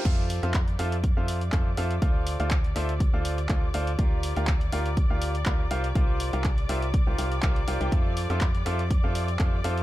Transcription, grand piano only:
X:1
M:4/4
L:1/16
Q:"Swing 16ths" 1/4=122
K:F
V:1 name="Grand piano"
[FAcef]3 [FAcef] z2 [FAcef] z2 [FAcef]2 z [FAcef] z [FAcef] z | [FAcdf]3 [FAcdf] z2 [FAcde] z2 [FAcdf]2 z [FAcdf] z [FAcdf] z | [FGBdf]3 [FGBdf] z2 [FGBdf] z2 [FGBdf]2 z [FGBdf] z [FGBcf] z | [FGBcf]3 [FGBcf] z2 [FGBce] z2 [FGBcf] [FGBcf] z [FGBcf] z [FGBcf] [FGBcg] |
[FAcef]3 [FAcef] z2 [FAcef] z2 [FAcef]2 z [FAcef] z [FAcef] z |]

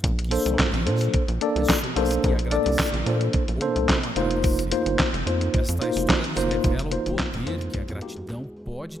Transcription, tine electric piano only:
X:1
M:4/4
L:1/8
Q:1/4=109
K:Bb
V:1 name="Tine electric piano"
z [B,DAc] z [B,DAc] z [B,DAd] z [B,DAc] | z [B,DAd] z [B,DAc] z [B,DAc] z [B,EFc]- | [B,EFc] [B,EFc] z [B,EFc] z [B,EFc] z [B,EFc] | z [B,EFc] z [B,EFc] z [B,EFG] z [B,EFc] |]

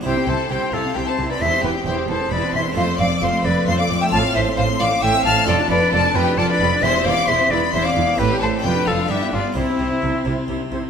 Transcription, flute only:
X:1
M:3/4
L:1/16
Q:1/4=132
K:C
V:1 name="Flute"
c2 c2 c2 A2 c c2 d | e2 B2 c2 c2 d2 e2 | f2 f2 f2 d2 f f2 g | a2 e2 f2 f2 g2 a2 |
d2 d2 d2 B2 d d3 | e2 f2 e2 d2 e f3 | B2 c2 B2 A2 G2 F2 | E8 z2 c2 |]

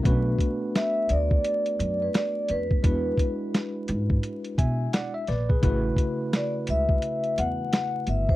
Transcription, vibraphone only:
X:1
M:4/4
L:1/16
Q:"Swing 16ths" 1/4=86
K:Bphr
V:1 name="Vibraphone"
z4 e2 d4- d B d2 B2- | B4 z12 | z4 d2 e4 f4 e c |]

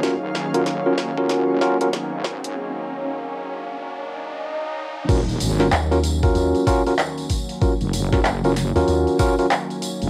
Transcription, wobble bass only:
X:1
M:4/4
L:1/16
Q:"Swing 16ths" 1/4=95
K:Ebm
V:1 name="Wobble bass" clef=bass
E,,,2 D,, E,,,2 G,,,6 z2 A,,,3 | z16 | E,,,2 A,,,2 z12 | z G,,,6 z8 E,,, |]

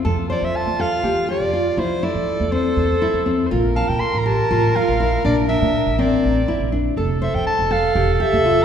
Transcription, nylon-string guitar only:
X:1
M:7/8
L:1/8
Q:1/4=121
K:F
V:1 name="Nylon-string guitar"
A c2 A G G F | E E2 C2 E C | F a2 G F F E | D D2 C2 E D |
A c2 A G G F |]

